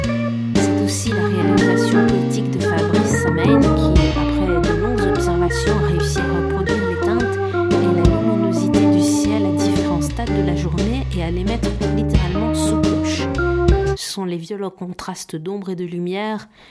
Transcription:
0.04 A#2, kick, ride
0.09 D5
0.55 G2 G#3 D4 G4, kick, snare, hi-hat pedal, ride
0.89 ride
1.06 G#2, kick, ride
1.12 G#4
1.41 G#3 D4 G4
1.57 A#2 A#4, kick, snare, hi-hat pedal, ride
1.91 A#3 D#4 G4 G#4, ride
2.08 C3, kick, ride
2.59 G2, snare, hi-hat pedal
2.64 G#4
2.77 snare
2.93 D#3 A3 C#4, snare
3.11 F2 A#4, mid tom
3.28 mid tom
3.44 C#4, mid tom
3.49 A4
3.61 C#2 D#3 A3 C#4 D#4, snare, hi-hat pedal
3.95 kick, crash
4.12 A#1 D4, kick
4.48 F4
4.63 G#1 G#4, kick, snare, hi-hat pedal, ride
4.98 G#3 D4 G4 G#4, ride
5.15 C2 F4, kick, ride
5.50 A#4
5.66 D2 G#4, kick, snare, hi-hat pedal, ride
6.00 G#4, ride
6.16 D#2 D#3 C#4 G4 C5, kick, ride
6.66 F2 A#4, kick, snare, hi-hat pedal, ride
7.02 F4, ride
7.20 G2 G4, kick, ride
7.53 F4
7.71 G#2 D#3 C#4 G4 C5, kick, snare, hi-hat pedal, ride
8.05 E4, kick, ride
8.21 A#2
8.57 D4
8.73 G#2 G#3 D4 G4, kick, snare, hi-hat pedal, ride
9.07 G#2, ride
9.24 G2, kick, ride
9.59 G#3 D4 G4
9.75 F2, kick, snare, hi-hat pedal, ride
9.92 D2
10.10 A#1, ride
10.26 D2 G#3 D4 G4, kick, ride
10.78 C2, kick, snare, hi-hat pedal, ride
11.12 ride
11.29 A#1
11.46 snare
11.63 snare
11.81 D2 G#3 D4 G4, snare, hi-hat pedal
12.14 kick, crash
12.32 D#2 D#4, kick
12.65 snare
12.83 F2, kick, snare, hi-hat pedal, ride
13.18 D#3 C#4 G4 C5
13.35 C2 F4, kick, ride
13.68 G4, kick, ride
13.85 C#2, hi-hat pedal

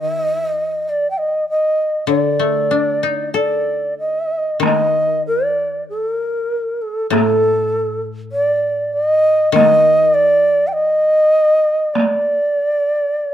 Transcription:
Already playing: D#3 D#5
0.89 D5
1.11 G5
1.18 D#5
1.50 D#5
2.07 D3 D5
2.39 A3
2.71 D4
3.03 D#4
3.34 A4 D5
3.99 D#5
4.60 D#3, taiko rim, taiko high
4.64 D#5
5.27 D5
5.89 A4
6.10 A#4
6.82 A4
7.10 A2 A4, taiko rim, taiko high
8.32 D5
8.93 D#5
9.52 D#3 D#5, taiko rim, taiko high
10.14 D5
10.67 G5
10.73 D#5
11.94 D5, taiko rim, taiko high

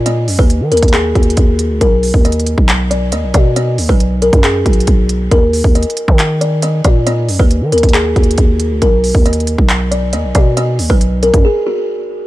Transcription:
Already playing: A#2
0.06 D#5, closed hi-hat
0.28 F#2, open hi-hat
0.39 D#2 B4, kick
0.50 closed hi-hat
0.61 D#3
0.72 D#2 A#4, closed hi-hat
0.77 closed hi-hat
0.83 D#2, kick, closed hi-hat
0.88 closed hi-hat
0.94 G#4, clap, closed hi-hat
1.15 D#2 F#4, kick, closed hi-hat
1.23 closed hi-hat
1.30 closed hi-hat
1.37 D#2, kick, closed hi-hat
1.59 closed hi-hat
1.70 D2
1.81 B1 A#4, kick, closed hi-hat
2.03 open hi-hat
2.14 D#2, kick
2.25 D#5, closed hi-hat
2.32 closed hi-hat
2.40 closed hi-hat
2.47 closed hi-hat
2.58 B1, kick
2.69 clap, closed hi-hat
2.91 D5, closed hi-hat
3.12 D#2 D#5, closed hi-hat
3.23 B1
3.34 B2 D5, kick, closed hi-hat
3.56 D#5, closed hi-hat
3.78 D#2, open hi-hat
3.89 B1 B4, kick
4.00 closed hi-hat
4.22 A#4, closed hi-hat
4.33 F#2, kick, closed hi-hat
4.44 G#4, clap, closed hi-hat
4.66 B1 F#4, kick, closed hi-hat
4.73 closed hi-hat
4.80 closed hi-hat
4.87 B1, kick, closed hi-hat
5.09 closed hi-hat
5.31 D#2 A#4, kick, closed hi-hat
5.53 open hi-hat
5.64 D#2, kick
5.75 D#5, closed hi-hat
5.83 closed hi-hat
5.90 closed hi-hat
5.97 closed hi-hat
6.08 D#3, kick
6.19 clap, closed hi-hat
6.41 D5, closed hi-hat
6.62 D#5, closed hi-hat
6.84 A#2 D5, kick, closed hi-hat
7.07 D#5, closed hi-hat
7.29 F#2, open hi-hat
7.39 D#2 B4, kick
7.51 closed hi-hat
7.61 D#3
7.72 D#2 A#4, closed hi-hat
7.78 closed hi-hat
7.83 D#2, kick, closed hi-hat
7.89 closed hi-hat
7.94 G#4, clap, closed hi-hat
8.16 D#2 F#4, kick, closed hi-hat
8.23 closed hi-hat
8.31 closed hi-hat
8.38 D#2, kick, closed hi-hat
8.60 closed hi-hat
8.71 D2
8.82 B1 A#4, kick, closed hi-hat
9.04 open hi-hat
9.15 D#2, kick
9.26 D#5, closed hi-hat
9.33 closed hi-hat
9.40 closed hi-hat
9.47 closed hi-hat
9.58 B1, kick
9.69 clap, closed hi-hat
9.91 D5, closed hi-hat
10.13 D#2 D#5, closed hi-hat
10.24 B1
10.35 B2 D5, kick, closed hi-hat
10.57 D#5, closed hi-hat
10.79 D#2, open hi-hat
10.90 B1 B4, kick
11.01 closed hi-hat
11.23 A#4, closed hi-hat
11.34 F#2, kick, closed hi-hat
11.45 G#4
11.67 F#4

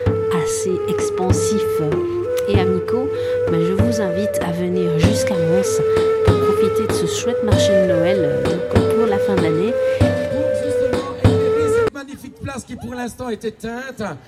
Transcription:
0.06 A4, frame drum
0.69 G#4
0.99 frame drum
1.23 B4
1.30 A4, frame drum
1.92 F4, frame drum
2.24 B4
2.54 A4, frame drum
2.86 A4
3.16 B4
3.47 A4, frame drum
3.78 D5, frame drum
4.41 frame drum
4.72 A4
5.02 C5, riq, frame drum
5.19 riq
5.34 B4, riq
5.64 A4, riq
5.96 riq, frame drum
6.26 G#4, riq, frame drum
6.43 riq
6.57 A4
6.74 riq
6.89 G#4, riq, frame drum
7.05 riq
7.21 B4
7.52 D5, riq, frame drum
7.68 riq
7.84 C5
8.14 B4, riq
8.45 riq, frame drum
8.70 B4
8.75 A4, riq, frame drum
9.08 B4
9.23 riq
9.37 A4, riq, frame drum
9.54 riq
9.68 C5
10.00 D5, riq, frame drum
10.16 riq
10.25 D5
10.31 C5, riq
10.56 C5
10.63 B4, riq
10.93 riq, frame drum
11.24 A4, riq, frame drum
11.41 riq
11.72 riq

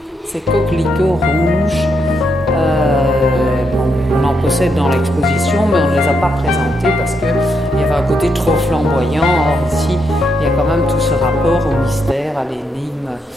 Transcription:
0.47 G#1 G#3 A#3 D#4 C5
0.72 D#2
0.84 G#3 A#3 D#4 A#4
1.22 D#2 F5
1.35 G#3 A#3 D#4
1.47 D#5
1.54 D#5
1.61 D#5
1.70 D#2 G#3 A#3 D#4 D#5
1.78 D#5
1.85 D#5
1.92 D#5
2.00 D#5
2.08 G#3 A#3 D#4 D#5
2.21 F#1 C#5
2.47 F1 A3 C4 F4 C5
2.55 C5
2.62 C5
2.70 C2 C5
2.77 C5
2.84 A3 C4 F4 C5
2.93 C5
2.99 C5
3.07 C5
3.22 C2 C5
3.35 A3 C4 F4
3.48 D#5
3.72 C2 A3 C4 G4
4.09 A3 C4 G4
4.22 F1
4.46 A#1 A#3 C#4 F4 C5
4.72 F2
4.85 A#3 C#4 G4 A#4
5.22 F2 F5
5.35 A#3 C#4 F4
5.48 D#5
5.72 F2 A#3 C#4 F4 C#5
5.97 F5
6.10 A#3 C#4 F4
6.22 C#2
6.47 D#2 A#3 D#4 G4 G5
6.72 A#1
6.84 A#3 D#4 G4 F5
7.22 A#1 D#5
7.30 A#3 D#5
7.34 D#4 G4 D#5
7.45 D#5
7.53 D#5
7.59 D#5
7.68 D#5
7.72 C#2 A#3 D#4 G4 D#5
7.82 D#5
7.97 C2
8.09 A#3 D#4 G4
8.22 A#1
8.47 G#1 A#3 D#4 G#4 C5
8.72 D#2
8.84 A#3 D#4 G#4 A#4
9.22 D#2 F5
9.33 A#3 D#4 G#4
9.46 D#5
9.72 D#2 A#3 D#4 G#4
10.08 A#3 D#4 G#4
10.21 G#1 C#5
10.45 C#2 C#4 F4 G#4 C5
10.54 C5
10.61 C5
10.69 G#1 C5
10.77 C5
10.82 C#4 F4 G#4 C5
10.91 C5
10.99 C5
11.07 C5
11.21 G#1 C5
11.33 C#4 F4 G#4
11.46 C#5
11.70 G#1 C#4 F4 A#4
12.08 C#4 F4

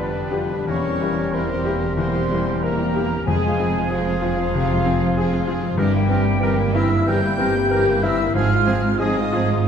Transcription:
Already playing: F1 F2 D3 F3 G3 B3 D4 F4 G4 B4 D5
0.11 G3 D4
0.30 F3 B3 F4 G4
0.49 G3 D4
0.66 E1 E2 E3 A#3 C#4 E4 A#4 C#5 C#6
0.84 G3 C4 G4
1.01 E3 G3 A#3 E4
1.17 G3 C4 G4
1.32 E3 A#3 C4 E4 A#4 C5 C6
1.49 G3 C4 G4
1.65 E3 A#3 E4 G4
1.82 G3 C4 G4
1.96 E2 E3 C4 E4 C5 C6
2.01 A#3
2.14 G3 G4
2.18 C4
2.31 E3 G3 E4
2.35 A#3
2.47 G3 C4 G4
2.62 E3 A#3 E4 A#4 A#5
2.66 A#3
2.78 G3 G4
2.83 C4
2.94 E3 A#3 E4 G4
3.11 G3 C4 G4
3.25 F1 F2 F3 G#3 G#4 G#5
3.30 C4
3.43 G#3 F4
3.57 F3 C4 G#4
3.75 G#3 F4
3.90 F3 C4 F4 G#4 F5
4.07 G#3 F4
4.22 F3 C4 F4 G#4
4.39 G#3 F4
4.54 C3 F3 C4 G#4
4.69 G#3 F4
4.86 F3 C4 G#4
5.02 G#3 F4
5.17 F3 C4 G#4
5.33 G#3 F4
5.47 F3 C4 F4 G#4
5.63 G#3 F4
5.77 G1 G2 E3 G3 C4 G4 A#4 G5
5.94 A#3 E4
6.09 E3 G3 C4 G4 A#4
6.25 A#3 E4
6.40 E3 G3 C4 G4 A#4
6.58 A#3 E4
6.74 E3 G3 C4 E4 G4 A#4 E5 E6
6.78 E4
6.91 A#3 E4
7.06 E3 G3 C4 G4 A#4 G5 G6
7.23 A#3 E4
7.38 E3 G3 C4 G4 A#4
7.56 A#3 E4
7.71 E3 G3 C4 G4 A#4
7.89 A#3 E4
8.03 E3 G3 E4 G4 A#4 E5 E6
8.07 C4
8.20 A#3 E4
8.34 G#1 G#2 F3 F4 G#4 F5 F6
8.39 C4
8.51 G#3 F4
8.67 F3 C4 G#4
8.73 C4
8.82 G#3 F4
8.88 F4
8.99 F3 G#4 D#5 D#6
9.03 C4 D#4
9.16 G#3 F4
9.33 F3 C4 F4 G#4
9.51 G#3 F4

